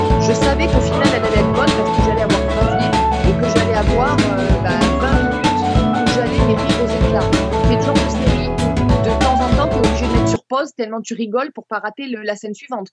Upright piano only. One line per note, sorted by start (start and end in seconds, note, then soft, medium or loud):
0.10 0.21 C#5 medium
0.10 0.22 E5 medium
0.10 0.22 A5 medium
0.28 0.36 C#5 medium
0.28 0.36 E5 medium
0.28 0.36 A5 medium
0.41 0.52 C#5 medium
0.41 0.53 E5 medium
0.41 0.53 A5 loud
0.60 0.68 C#5 medium
0.60 0.68 E5 medium
0.60 0.68 A5 loud
0.72 0.84 C#5 medium
0.72 0.84 E5 medium
0.72 0.84 A5 loud
0.90 0.99 C#5 medium
0.90 0.99 E5 medium
0.90 0.99 A5 medium
1.03 1.15 C#5 loud
1.03 1.15 E5 medium
1.03 1.15 A5 loud
1.22 1.30 C#5 medium
1.22 1.30 E5 medium
1.22 1.31 A5 medium
1.35 1.47 C#5 medium
1.35 1.47 E5 medium
1.35 1.47 B5 loud
1.54 1.62 C#5 medium
1.54 1.62 E5 medium
1.54 1.62 A5 loud
1.66 1.78 C#5 medium
1.66 1.78 E5 medium
1.66 1.78 F#5 medium
1.85 1.93 C#5 medium
1.85 1.93 E5 medium
1.85 1.93 A5 medium
1.97 2.09 C#5 medium
1.97 2.09 E5 medium
1.97 2.09 B5 medium
2.17 2.24 C#5 medium
2.17 2.25 E5 medium
2.17 2.25 B5 medium
2.29 2.41 C#5 loud
2.29 2.41 E5 medium
2.29 2.41 B5 loud
2.48 2.56 C#5 medium
2.48 2.56 E5 medium
2.48 2.56 B5 medium
2.61 2.72 C#5 medium
2.61 2.72 E5 medium
2.61 2.73 A5 loud
2.79 2.87 C#5 medium
2.79 2.87 E5 medium
2.79 2.88 B5 loud
2.93 3.04 C#5 medium
2.93 3.04 A5 medium
3.11 3.19 C#5 medium
3.11 3.19 E5 medium
3.11 3.19 A5 medium
3.24 3.35 C#5 medium
3.24 3.36 E5 medium
3.24 3.36 A5 medium
3.43 3.50 C#5 medium
3.43 3.51 E5 medium
3.43 3.51 B5 medium
3.55 3.67 C#5 loud
3.55 3.67 E5 medium
3.55 3.67 B5 loud
3.74 3.82 C#5 medium
3.74 3.82 E5 medium
3.74 3.82 A5 medium
3.87 3.98 B4 loud
3.87 3.98 E5 loud
3.87 3.98 G#5 loud
4.05 4.13 B4 loud
4.05 4.13 E5 medium
4.05 4.14 B5 loud
4.18 4.29 B4 medium
4.18 4.30 E5 medium
4.18 4.30 G#5 medium
4.37 4.45 B4 medium
4.37 4.45 E5 medium
4.37 4.45 F#5 loud
4.50 4.61 B4 medium
4.50 4.61 E5 medium
4.50 4.61 G#5 loud
4.68 4.76 B4 medium
4.68 4.76 E5 medium
4.68 4.76 G#5 loud
4.81 4.92 B4 medium
4.81 4.92 E5 medium
4.81 4.93 F#5 loud
4.99 5.07 B4 medium
4.99 5.07 E5 medium
4.99 5.08 B5 medium
5.12 5.23 D5 loud
5.12 5.24 F#5 medium
5.12 5.24 A5 loud
5.31 5.39 D5 medium
5.31 5.39 F#5 medium
5.31 5.39 B5 loud
5.43 5.55 D5 medium
5.43 5.55 F#5 medium
5.43 5.55 A5 medium
5.62 5.70 D5 medium
5.62 5.70 F#5 medium
5.62 5.70 A5 medium
5.75 5.86 D5 medium
5.75 5.86 F#5 medium
5.75 5.87 B5 medium
5.94 6.02 D5 medium
5.94 6.02 F#5 medium
5.94 6.02 A5 medium
6.06 6.18 D5 loud
6.06 6.18 F#5 medium
6.06 6.18 B5 loud
6.25 6.33 D5 medium
6.25 6.33 F#5 medium
6.25 6.33 B5 medium
6.38 6.49 C#5 loud
6.38 6.49 E5 medium
6.38 6.50 A5 loud
6.57 6.65 C#5 medium
6.57 6.65 E5 medium
6.57 6.65 A5 loud
6.70 6.81 C#5 medium
6.70 6.81 B5 medium
6.88 6.96 C#5 medium
6.88 6.96 E5 medium
6.88 6.96 A5 medium
7.01 7.12 C#5 medium
7.01 7.12 E5 medium
7.01 7.13 A5 medium
7.19 7.27 C#5 medium
7.19 7.27 E5 medium
7.19 7.27 A5 medium
7.32 7.43 C#5 loud
7.32 7.44 E5 medium
7.32 7.44 B5 loud
7.50 7.58 C#5 medium
7.50 7.59 E5 medium
7.50 7.59 A5 medium
7.63 7.75 C#5 medium
7.63 7.75 E5 medium
7.63 7.75 A5 loud
7.82 7.90 C#5 medium
7.82 7.90 E5 medium
7.82 7.90 A5 loud
7.95 8.06 C#5 medium
7.95 8.07 E5 medium
7.95 8.07 B5 medium
8.14 8.22 C#5 medium
8.14 8.22 E5 medium
8.14 8.22 F#5 medium
8.27 8.38 B4 medium
8.27 8.38 E5 medium
8.27 8.38 G#5 loud
8.45 8.53 B4 medium
8.45 8.53 E5 medium
8.45 8.53 G#5 loud
8.58 8.69 B4 loud
8.58 8.69 E5 loud
8.58 8.70 G#5 loud
8.77 8.84 B4 medium
8.77 8.84 E5 medium
8.77 8.85 B5 loud
8.89 9.00 C#5 loud
8.89 9.01 E5 loud
8.89 9.01 A5 loud
9.08 9.16 C#5 loud
9.08 9.16 E5 loud
9.08 9.16 A5 loud
9.20 9.32 C#5 medium
9.39 9.47 C#5 medium
9.39 9.47 E5 medium
9.39 9.47 B5 medium
9.52 9.63 C#5 medium
9.52 9.64 E5 medium
9.52 9.64 F#5 medium
9.71 9.78 C#5 medium
9.71 9.79 E5 medium
9.71 9.79 B5 medium
9.84 9.95 C#5 medium
9.84 9.95 E5 medium
9.84 9.95 A5 loud
10.03 10.10 C#5 medium
10.03 10.10 E5 medium
10.03 10.11 A5 medium
10.15 10.26 C#5 medium
10.15 10.26 E5 medium
10.15 10.27 F#5 loud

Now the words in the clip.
je savais qu'au final, elle allait être bonne parce que j'allais avoir Frasier et que j'allais avoir euh, bah, 20 minutes où j'allais mais rire aux éclats. C'est le genre de série où de temps en temps, tu es obligé de mettre sur pause tellement tu rigoles pour pas rater le- la scène suivante.